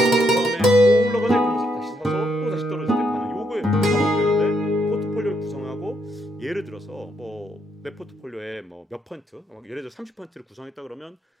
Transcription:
0.00 0.47 A#3 soft
0.00 0.47 D#4 soft
0.00 0.48 G4 medium
0.05 0.11 A#4 medium
0.12 0.19 A#4 medium
0.20 0.28 A#4 medium
0.29 0.36 A#4 medium
0.37 0.44 A#4 medium
0.45 0.52 A#4 medium
0.59 1.27 G#2 medium
0.64 2.87 B4 medium
1.29 1.89 B3 medium
1.29 1.90 D#4 soft
1.29 1.90 G#4 medium
2.05 2.87 D#3 medium
2.88 3.63 B3 soft
2.88 3.64 D#4 soft
2.88 3.64 G#4 soft
3.64 8.10 G#2 medium
3.73 8.19 D#3 soft
3.82 8.28 G#3 soft
3.82 8.29 G#4 medium
3.91 4.00 B3 soft
4.00 8.46 D#4 medium

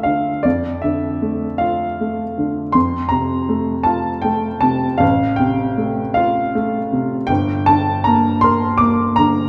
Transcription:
0.00 0.40 D2 medium
0.00 0.06 D3 soft
0.00 0.47 A3 soft
0.00 0.47 F4 soft
0.00 0.47 E5 medium
0.00 0.03 F5 medium
0.00 0.44 F5 medium
0.00 0.47 G5 medium
0.06 0.45 D3 soft
0.43 2.71 F2 medium
0.43 0.83 D5 medium
0.82 1.46 D3 soft
0.82 1.60 E5 medium
1.22 1.85 A3 soft
1.58 2.23 F4 soft
1.58 2.73 F5 medium
2.01 2.61 A3 soft
2.38 2.75 D3 soft
2.72 4.97 F2 medium
2.72 3.11 C6 medium
3.09 3.72 C3 soft
3.09 3.86 A#5 medium
3.49 4.10 A3 soft
3.83 4.47 F4 medium
3.83 4.23 A5 medium
4.22 4.86 A3 soft
4.22 4.61 G5 medium
4.61 5.01 C3 soft
4.61 5.00 A5 medium
4.98 7.25 A1 medium
4.98 5.38 F5 medium
5.36 6.01 C3 medium
5.36 6.15 G5 medium
5.78 6.40 A3 soft
6.14 6.77 F4 medium
6.14 6.54 F5 medium
6.55 7.14 A3 soft
6.93 7.30 C3 soft
7.27 9.49 G1 medium
7.27 7.67 G5 medium
7.66 8.29 D3 medium
7.66 8.05 A5 medium
8.04 8.66 A#3 medium
8.04 8.42 A#5 medium
8.41 9.03 A#4 medium
8.41 8.79 C6 medium
8.78 9.41 A#3 medium
8.78 9.16 D6 medium
9.16 9.49 D3 soft
9.16 9.49 A#5 medium

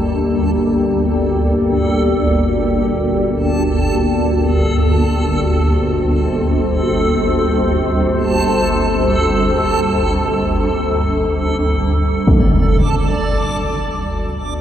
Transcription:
0.00 12.25 G1 medium
0.00 12.26 D2 medium
0.00 12.28 A#3 medium
0.00 12.27 G4 medium
0.00 12.28 A4 medium
0.00 4.77 D5 medium
4.42 12.27 C5 medium
12.25 14.61 G1 medium
12.25 14.61 D2 medium
12.25 14.61 D5 medium
12.25 impact medium

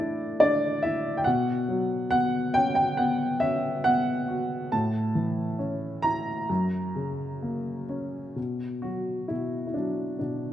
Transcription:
0.00 1.21 A2 medium
0.00 1.27 E3 medium
0.00 0.41 D4 medium
0.00 0.85 E4 medium
0.00 1.27 A4 medium
0.00 0.39 D5 medium
0.40 1.23 D4 medium
0.40 0.84 D5 medium
0.83 1.25 E4 medium
0.83 1.19 E5 medium
1.17 1.25 G5 medium
1.24 4.69 B2 medium
1.24 2.06 F#5 medium
1.69 3.38 F#3 medium
2.11 2.97 B3 soft
2.11 2.51 F#5 loud
2.54 3.40 C#4 medium
2.54 2.74 G5 loud
2.75 2.96 G5 medium
2.97 3.83 B3 medium
2.97 3.42 F#5 medium
3.40 4.68 C#4 soft
3.40 3.81 E5 medium
3.84 4.69 B3 medium
3.84 4.74 F#5 loud
4.28 4.70 F#4 soft
4.72 6.46 A2 medium
4.72 5.56 A5 medium
5.15 6.46 E3 soft
5.59 6.47 C#4 soft
6.02 6.48 E4 soft
6.02 7.85 A#5 medium
6.49 8.33 F#2 medium
6.95 8.33 C#3 soft
7.42 8.34 A#3 soft
7.89 8.35 C#4 soft
8.36 9.29 B2 soft
8.82 9.75 F#3 soft
8.82 9.26 F#4 medium
9.28 10.19 B2 soft
9.28 9.65 E4 soft
9.67 9.75 E4 soft
9.74 10.53 F#3 soft
9.74 10.18 D4 soft
10.19 10.53 B2 soft
10.19 10.53 D4 soft

